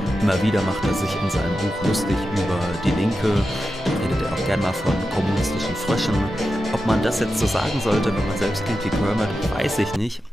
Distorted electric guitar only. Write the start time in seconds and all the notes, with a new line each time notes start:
Already playing: G2 D3 E3
0.09 G3
0.33 E3
0.59 G3
0.83 B3
1.09 E4
1.35 G2
1.60 D3
1.86 E3
2.12 G3
2.36 E3
2.61 G3
2.86 B3
3.11 E4
3.37 C3
3.63 E3
3.87 E3
4.12 G3
4.36 E3
4.62 G3
4.88 E4
5.12 G4
5.38 D3
5.63 F#3
5.89 F#3
6.13 A3
6.37 F#3
6.64 A3
6.89 D4
7.16 E4
7.41 G2
7.67 D3
7.92 E3
8.18 G3
8.43 E3
8.69 G3
8.93 B3
9.18 E4
9.44 G2
9.69 D3